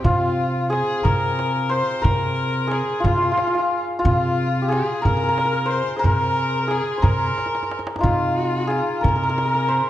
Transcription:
Already playing: C4 G4
0.03 C3 F4, tombak dum
0.70 G#4, tombak tek
1.03 C3 A#4, tombak dum
1.39 tombak tek
1.69 C5, tombak ka
1.89 tombak ka
2.02 C3 A#4, tombak dum
2.67 G#4
2.71 G#4, tombak tek
3.00 F4
3.04 C3 F4, tombak dum
3.17 F4
3.23 F4
3.32 F4
3.38 F4, tombak tek
3.47 F4
3.55 F4
3.59 F4
3.71 tombak ka
3.88 tombak ka
3.99 F4
4.05 C3 F4, tombak dum
4.62 G4
4.68 G#4, tombak tek
5.02 C3 A#4, tombak dum
5.09 A#4
5.17 A#4
5.24 A#4
5.29 A#4
5.38 A#4, tombak tek
5.45 A#4
5.53 A#4
5.66 C5
5.70 C5, tombak ka
5.88 tombak ka
5.96 G#4 A#4 C5
6.04 C3 A#4, tombak dum
6.68 G#4, tombak tek
6.98 C5
7.02 C3 A#4, tombak dum
7.38 tombak tek
7.46 tombak ka
7.55 tombak tek
7.63 tombak ka
7.71 tombak tek
7.79 tombak ka
7.87 tombak tek
7.96 D#4, tombak ka
8.01 C3 F4, tombak dum
8.67 G#4, tombak tek
9.01 C3 A#4, tombak dum
9.08 A#4
9.16 A#4
9.23 A#4
9.29 A#4
9.38 A#4, tombak tek
9.45 A#4
9.54 A#4
9.68 C5, tombak ka

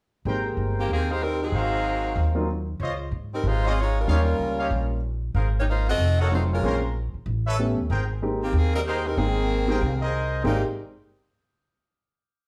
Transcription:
0.25 G#1 G#3 A#3 C4 D#4 G4 A#4 C5 G5
0.57 G1
0.78 D#3 A#3 C4 G4
0.88 D#2 D#3 A#3 C4 G#4
1.11 A#3 D#4 G4 C5
1.22 G3 C4 D#4 A#4
1.42 F#3 C4 D#4 G#4
1.52 G#1 F#4 A#4 C5 F5
2.16 D#2
2.35 F#3 A#3 C4 D#4 F4
2.80 C#2 F4 C5 C#5 D#5
3.11 G#2
3.33 G3 C4 D#4 A#4
3.44 G#1 G#3 D#4 C5
3.48 F4
3.63 F4 C5 C#5 D#5
3.68 C4 F4 G#4 D#5
3.80 G#3 D#4 F4 C#5
3.99 G3 C#4 F4 A#4
4.07 D#2 G3 A#3 C#4 D#4 F4 G4 C#5 D#5 F5
4.39 C#2
4.58 G4 C#5 D#5 F5
4.71 A#1
5.34 G#1 G#4 A#4 C5 F5
5.59 A#3 D#4 G4 C#5
5.69 A#3 D#4 F4 C5
5.89 C4 F#4 A4 D#5
5.98 F1
6.18 A#3 D#4 F#4 A4 C#5 D#5 F#5
6.31 F#3 A3 C4 D#4 F4 F#4 C5
6.53 G#3 C#4 F4 A#4
6.62 A#1 G#3 A#3 C4 C#4 F4 A#4 C5 C#5 G#5
7.14 muted upright bass stroke
7.26 A1
7.45 A4 B4 C#5 E5
7.59 A3 B3 C#4 E4 G4
7.77 D#2
7.89 G#1 G#4 A#4 C5 G5
8.22 G#3 A#3 C4 D#4 G4
8.42 D#3 A#3 C4 G4
8.53 D#2 D#3 A#3
8.57 C4 G#4
8.74 G3 C4 D#4 A#4
8.85 A#3 D#4 G4 G#4 A#4 C5 G5
9.06 G3 C4 D#4 A#4
9.17 G#1 D#3 G#3 A#3 C4 D#4 G#4 G5
9.68 G#3 A#3 C4 D#4 G4 G#4 A#4 C5 G5
9.81 C2
10.00 G#4 A#4 C5 D#5
10.44 G#1 C3 G3 G#3 A#3 C4 D#4 G4 G#4 A#4 C5 G5

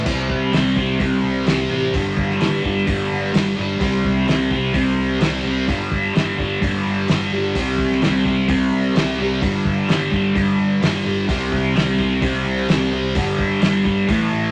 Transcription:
0.05 C2 C3 G3 C4, kick, crash
0.29 C2, kick
0.53 C2 C3 G3 C4, snare, open hi-hat
0.76 C2 G3 C4, kick
0.99 C2 C3 G3 C4, kick, open hi-hat
1.23 C2
1.46 C2 C3 G3 C4, snare, open hi-hat
1.70 A1 G3 C4
1.94 G1 G2 D3 G3, kick, open hi-hat
2.17 G1, kick
2.31 snare
2.40 G1 G2 D3 G3, snare, open hi-hat
2.64 G1 D3 G3, kick
2.86 G1 G2 D3 G3, kick, open hi-hat
3.11 G1
3.33 G1 G2 D3 G3, snare, open hi-hat
3.56 G1 D3 G3
3.80 C2 C3 G3 C4, kick, open hi-hat
4.04 C2, kick
4.27 C2 C3 G3 C4, snare, open hi-hat
4.51 C2 G3 C4, kick
4.74 C2 C3 G3 C4, kick, open hi-hat
4.98 C2
5.20 C2 C3 G3 C4, snare, open hi-hat
5.44 C2 G3 C4
5.68 G1 G2 D3 G3, kick, open hi-hat
5.91 G1, kick
6.15 G1 G2 D3 G3, snare, open hi-hat
6.38 G1 D3 G3, kick
6.62 G1 G2 D3 G3, kick, open hi-hat
6.85 G1
7.08 G1 G2 D3 G3, snare, open hi-hat
7.32 G1 D3 G3
7.55 C2 C3 G3 C4, kick, open hi-hat
7.78 C2, kick
7.92 snare
8.02 C2 C3 G3 C4, snare, open hi-hat
8.24 C2 G3 C4, kick
8.48 C2 C3 G3 C4, kick, open hi-hat
8.72 C2
8.95 C2 C3 G3 C4, snare, open hi-hat
9.18 C2 G3 C4
9.42 G1 G2 D3 G3, kick, open hi-hat
9.65 G1, kick
9.88 G1 G2 D3 G3, snare, open hi-hat
10.11 G1 D3 G3, kick
10.35 G1 G2 D3 G3, kick, open hi-hat
10.59 G1
10.82 G1 G2 D3 G3, snare, open hi-hat
11.05 G1 D3 G3
11.28 C2 C3 G3 C4, kick, open hi-hat
11.52 C2, kick
11.75 C2 C3 G3 C4, snare, open hi-hat
11.98 C2 G3 C4, kick
12.21 C2 C3 G3 C4, kick, open hi-hat
12.45 C2
12.69 C2 C3 G3 C4, snare, open hi-hat
12.92 C2 G3 C4
13.15 G1 G2 D3 G3, kick, open hi-hat
13.39 G1, kick
13.61 G1 G2 D3 G3, snare, open hi-hat
13.84 G1 D3 G3, kick
14.08 A1 A2 E3 A3, kick, open hi-hat
14.32 A1

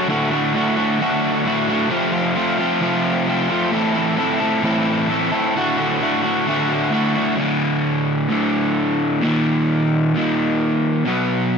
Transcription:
0.07 D2 A2 D3 A3 F#4
0.31 D3 A3 F#4
0.54 A2 D3 A3 F#4
0.76 D3 A3 F#4
0.99 D2 A2 D3 A3 F#4
1.45 A2 D3 A3 F#4
1.68 D3 A3 F#4
1.89 F2 C3 F3 A3 C4 F4
2.12 F3 A3 C4 F4
2.35 F3 A3 C4 F4
2.59 F3 A3 C4 F4
2.81 F2 C3 F3 A3 C4 F4
3.27 F3 A3 C4 F4
3.48 F3 A3 C4 F4
3.72 A2 E3 A3 C4 E4 A4
3.94 A3 C4 E4 A4
4.16 A3 C4 E4 A4
4.40 A3 C4 E4 A4
4.62 A2 E3 A3 C4 E4 A4
5.09 A3 C4 E4 A4
5.32 A3 C4 E4 A4
5.55 D2 A2 D3 A3 F#4
5.77 D3 A3 F#4
6.00 A2 D3 A3 F#4
6.22 D3 A3 F#4
6.46 D2 A2 D3 A3 F#4
6.91 A2 D3 A3 F#4
7.14 D3 A3 F#4
7.37 D2 A2 D3
8.29 D2 A2 D3
9.21 D#2 A#2 D#3
10.14 D#2 A#2 D#3
11.05 B2 F#3 B3

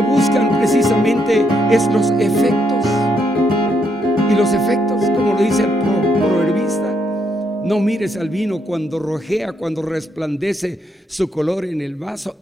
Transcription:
Already playing: G#3 C#4 F4 G#4
0.17 G#3 C#4 F4 G#4
0.50 G#3 C#4 F4 G#4
0.68 C#4 F4 G#4
0.83 A#2 G#3 C#4 F4 G#4
1.01 C#4 F4 G#4
1.15 G#3 C#4 F4 G#4
1.34 C#4 F4 G#4
1.49 A#2 G#3 C#4 F4 G#4
2.34 C#4 F4 G#4
2.49 G#3 C#4 F4 G#4
2.83 A#2 G#3 C#4 F4 G#4
3.17 G#3 C4 F4 G#4
3.35 C4 F4 G#4
3.50 G#3 C4 F4 G#4
3.68 C4 F4 G#4
3.82 G#3 C4 F4 G#4
4.02 C4 F4 G#4
4.17 G#3 C4 F4 G#4
5.01 C4 F4 G#4
5.16 G#3 C4 F4 G#4
5.50 G#3 C4 F4 G#4
5.83 G#3 C4 F4 G#4
6.03 C4 F4 G#4
6.15 G#3 C4
6.20 D#4 A#4

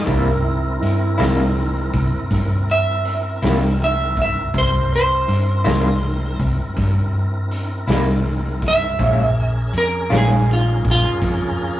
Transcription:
0.06 C2 C3 G3 A#3 C4 E4 A#4, kick, closed hi-hat
0.43 E4
0.77 D#4
0.81 G2 E4, closed hi-hat
1.18 C2 C3 G3 A#3 E4, snare, closed hi-hat
1.94 C2, kick, closed hi-hat
2.31 G2, kick, closed hi-hat
2.71 E5
3.05 closed hi-hat
3.42 C2 C3 G3 A#3 E4, snare, closed hi-hat
3.84 E5
4.17 kick, closed hi-hat
4.22 E5
4.54 C2 C4 E4 A#4, kick, closed hi-hat
4.58 C5
4.96 C5
5.28 G2, closed hi-hat
5.64 C2 C3 G3 A#3 E4, snare, closed hi-hat
6.39 C2, kick, closed hi-hat
6.76 G2, kick, closed hi-hat
7.51 closed hi-hat
7.87 C2 C3 G3 A#3 E4, snare, closed hi-hat
8.62 kick, snare, closed hi-hat
8.68 E5
8.99 A#1 A#2 G#3 C#4 F4 G#4 A#4, kick, closed hi-hat
9.73 F2, closed hi-hat
9.78 A#4
10.10 A#1 A#2 G#3 C#4 F4, snare, closed hi-hat
10.16 G#4
10.53 F4
10.85 A#1, kick, closed hi-hat
10.91 F4
11.22 F2, kick, closed hi-hat

